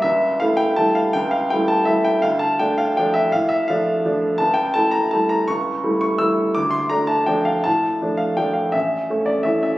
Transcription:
<<
  \new Staff \with { instrumentName = "Grand piano" } { \time 3/4 \key d \minor \tempo 4 = 165 e''4 f''8 g''8 a''8 f''8 | g''8 f''8 g''8 a''8 e''8 g''8 | f''8 a''8 g''8 f''8 g''8 e''8 | f''8 e''8 f''4 r4 |
a''8 g''8 a''8 bes''8 a''8 bes''8 | cis'''4. cis'''8 e'''4 | d'''8 c'''8 bes''8 a''8 g''8 f''8 | a''4. f''8 g''8 f''8 |
e''4. d''8 e''8 e''8 | }
  \new Staff \with { instrumentName = "Grand piano" } { \time 3/4 \key d \minor cis,4 <a e'>4 <g a e'>4 | cis,4 <g a e'>4 <g a e'>4 | d,4 <a d'>4 <f a d'>4 | a,4 <f a d'>4 <f a d'>4 |
cis,4 <a e'>4 <g a e'>4 | cis,4 <g a e'>4 <g a e'>4 | d,4 <a d'>4 <f a d'>4 | a,4 <f a d'>4 <f a d'>4 |
a,,4 <a cis'>4 <e a cis'>4 | }
>>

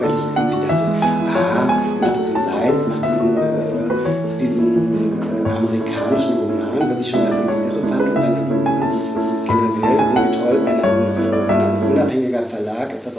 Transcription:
<<
  \new Staff \with { instrumentName = "Grand piano" } { \time 2/4 \key a \major \tempo 4 = 90 a'8 fis''8 e''8 gis''8 | cis''8 gis''8 fis''8 a''8 | a'8 e''8 dis''8. b'16 | cis''4. r8 |
cis''8. d''16 e''4 | fis''8 e''16 d''16 cis''8. b'16 | e''8. gis''16 a''4 | b''8 a''16 gis''16 fis''8. e''16 |
\key e \dorian cis''8. d''16 e''4 | }
  \new Staff \with { instrumentName = "Grand piano" } { \time 2/4 \key a \major d16 a16 d'16 fis'16 e16 gis16 b16 e'16 | eis16 gis16 b16 gis'16 fis16 a16 cis'16 fis'16 | d16 a16 b16 fis'16 dis16 a16 b16 fis'16 | e16 a16 cis'16 e'16 e16 gis16 b16 e'16 |
a,8 <a cis' e'>8 <a cis' e'>8 <a cis' e'>8 | b,8 <gis d' e'>8 <gis d' e'>8 <gis d' e'>8 | cis8 <a cis' e'>8 <a cis' e'>8 <a cis' e'>8 | a,8 <a cis' e'>8 <a cis' e'>8 <a cis' e'>8 |
\key e \dorian g,8 <b e'>8 g,8 <a cis' e'>8 | }
>>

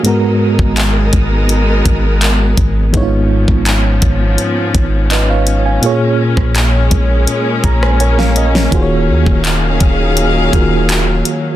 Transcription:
<<
  \new Staff \with { instrumentName = "FM electric piano" } { \time 4/4 \key gis \dorian \tempo 4 = 83 << { r1 | r2. <b' dis''>16 <cis'' eis''>8 <eis'' gis''>16~ | <eis'' gis''>16 r2 r16 ais''16 gis''16 <ais' cis'' gis''>16 <cis'' eis''>16 dis''16 <ais' cis''>16~ | <ais' cis''>16 r2. r8. | } \\ { <gis, gis b fis' ais'>1 | <gis, gis b dis' e' eis' cis''>1 | <ais, ais eis' gis' cis''>1 | <dis ais eis' fis' gis' bis' cis''>2~ <dis ais eis' fis' gis' bis' cis''>8 <dis ais eis' fis' gis' ais'>4. | } >> }
  \new Staff \with { instrumentName = "String section" } { \time 4/4 \key gis \dorian << { <gis b dis'>1 | cis'1~ | cis'1 | <dis gis'>1 | } \\ { <fis ais'>1 | <eis b>1 | <gis ais>1 | <fis eis''>1 | } >> }
  \new Staff \with { instrumentName = "808-style bass" } { \clef bass \time 4/4 \key gis \dorian r8. gis,,8. gis,,4 gis,,4 gis,,8 | gis,,8. gis,,8. gis,,8 r8 gis,,4. | r8. ais,,8. ais,,8 r8 ais,,4. | dis,,8 dis,16 dis,,8. dis,,4 dis,,4 r8 | }
  \new DrumStaff \with { instrumentName = "Drums" } \drummode { \time 4/4 hh8. bd16 <hc hh>8 <hh bd>8 hh8 <hh bd>8 <hc hh>8 <hh bd>8 | <hh bd>8. bd16 <hc hh>8 <hh bd>8 hh8 <hh bd>8 <hc hh>8 hh8 | hh8. <bd ss>16 <hc hh>8 <hh bd>8 hh8 <hh bd>16 ss16 hh16 sn16 hh16 sn16 | <hh bd>8. bd16 <hc hh>8 <hh bd>8 hh8 <hh bd>8 <hc hh>8 hh8 | }
>>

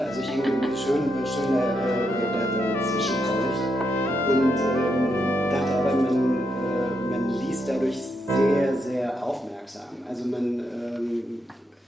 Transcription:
<<
  \new Staff \with { instrumentName = "Trumpet" } { \time 6/8 \key c \major \tempo 4. = 58 e''8 b'8 c''8 c''8. d''16 e''8 | f''8. e''16 d''8 c''8. b'16 c''8 | f''8 c''8 d''8 d''8. e''16 d''8 | c''2~ c''8 r8 |
c''8 r2 r8 | }
  \new Staff \with { instrumentName = "Flugelhorn" } { \time 6/8 \key c \major g'4. g'4. | f'4. e'4. | f'4. f'4. | e'2~ e'8 r8 |
e'8 r2 r8 | }
  \new Staff \with { instrumentName = "French horn" } { \time 6/8 \key c \major c'4. c'4. | c'4. c'4. | d'8. c'8. b4. | c'4. g'8 d'8 e'8 |
c'8 r2 r8 | }
  \new Staff \with { instrumentName = "Trombone" } { \clef bass \time 6/8 \key c \major g4. g4. | a4. g4. | a4. g4. | g2~ g8 r8 |
g8 r2 r8 | }
  \new Staff \with { instrumentName = "Tuba" } { \clef bass \time 6/8 \key c \major c,2. | c,4. c,4. | f,,4. g,,4. | c,2~ c,8 r8 |
c,8 r2 r8 | }
>>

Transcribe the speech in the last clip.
Also ich hänge irgendwie schön, schön da, äh, da, da zwischen euch und ähm, dachte aber, man, äh, man liest dadurch sehr, sehr aufmerksam. Also man, ähm,